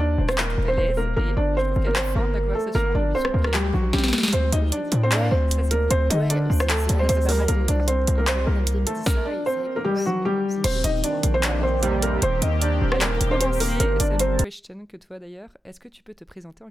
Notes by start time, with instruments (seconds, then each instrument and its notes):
Already playing: 808-style bass D#2
0.00 felt piano D4 D5
0.18 808-style bass D#1
0.29 felt piano C4 C5, cross-stick
0.38 felt piano A#3 A#4, clap
0.58 808-style bass D#1
0.68 felt piano C4 C5
0.77 808-style bass D#1, felt piano C4 C5
0.97 felt piano A#3 A#4
1.16 808-style bass G1, felt piano A#3 A#4
1.37 808-style bass G1, felt piano D4 D5
1.57 felt piano C4 C5
1.76 808-style bass G1
1.86 felt piano A#3 A#4
1.96 felt piano C4 C5, clap
2.15 808-style bass G1, felt piano A#3 A#4
2.55 felt piano A3 A4
2.75 808-style bass G1, felt piano A#3 A#4
2.94 808-style bass G1, felt piano D4 D5
3.15 felt piano C4 C5
3.25 cross-stick
3.34 808-style bass D2
3.44 felt piano A#3 A#4, cross-stick
3.54 felt piano G3 G4, clap
3.73 808-style bass A#1, felt piano F#3 F#4
3.93 808-style bass A#1, felt piano G3 G4, snare
3.98 snare
4.04 snare
4.08 snare
4.13 snare
4.18 snare
4.23 snare
4.28 snare
4.33 808-style bass D2, felt piano C4 C5, closed hi-hat
4.52 808-style bass D2, felt piano D#4 D#5, closed hi-hat
4.72 felt piano D4 D5, closed hi-hat
4.92 808-style bass A2, closed hi-hat
5.03 felt piano C4 C5
5.12 felt piano D4 D5, clap, closed hi-hat
5.31 808-style bass D2, felt piano C4 C5
5.51 closed hi-hat
5.71 felt piano A#3 A#4, closed hi-hat
5.91 808-style bass D2, felt piano C4 C5, closed hi-hat
6.10 808-style bass D3, felt piano D#4 D#5, closed hi-hat
6.30 felt piano D4 D5, closed hi-hat
6.50 808-style bass D2
6.60 felt piano C4 C5, cross-stick
6.69 felt piano A3 A4, clap, closed hi-hat
6.89 808-style bass D2, closed hi-hat
6.99 felt piano C4 C5
7.09 808-style bass D2, felt piano C4 C5, closed hi-hat
7.28 felt piano A#3 A#4, open hi-hat
7.48 808-style bass C2, felt piano A#3 A#4, closed hi-hat
7.68 808-style bass C2, felt piano D4 D5, closed hi-hat
7.87 felt piano C4 C5, closed hi-hat
8.07 808-style bass C2, closed hi-hat
8.18 felt piano A#3 A#4
8.27 felt piano C4 C5, clap, closed hi-hat
8.46 808-style bass C2, felt piano A#3 A#4
8.67 closed hi-hat
8.87 felt piano A3 A4, closed hi-hat
9.06 felt piano A#3 A#4, kick, snare
9.25 felt piano D4 D5
9.46 felt piano C4 C5
9.76 felt piano A#3 A#4
9.84 felt piano G3 G4
10.06 felt piano F#3 F#4
10.25 felt piano G3 G4
10.64 808-style bass D#1, analog synth pad D#3 A#3 C4 G4, felt piano C4 C5, closed hi-hat, crash
10.84 808-style bass D#1, felt piano D#4 D#5, closed hi-hat
11.04 felt piano D4 D5, closed hi-hat
11.23 808-style bass A#1, closed hi-hat
11.34 felt piano C4 C5
11.43 felt piano D4 D5, clap, closed hi-hat
11.63 felt piano C4 C5
11.83 analog polysynth D#2 C3 G3, closed hi-hat
12.02 felt piano A#3 A#4, closed hi-hat
12.22 808-style bass D#1, felt piano C4 C5, closed hi-hat
12.42 808-style bass D#2, felt piano D#4 D#5, closed hi-hat
12.62 felt piano D4 D5, closed hi-hat
12.81 808-style bass D#1
12.92 felt piano C4 C5, cross-stick
13.01 felt piano A#3 A#4, clap, closed hi-hat
13.21 808-style bass D#1, closed hi-hat
13.31 felt piano C4 C5
13.41 felt piano C4 C5, closed hi-hat
13.60 felt piano A#3 A#4, open hi-hat
13.80 808-style bass G1, analog synth pad G3 D4 A#4 A5, felt piano A#3 A#4, closed hi-hat
14.00 808-style bass G1, felt piano D4 D5, closed hi-hat
14.19 felt piano C4 C5, closed hi-hat
14.39 808-style bass G1, closed hi-hat